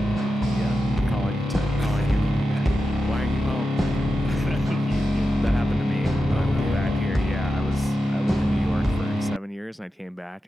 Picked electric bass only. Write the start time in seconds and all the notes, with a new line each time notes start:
Already playing: A1
0.42 B1
1.53 G#1
2.66 C#1
3.79 E1
4.91 F#1
6.04 E1
7.15 C#1
8.29 E1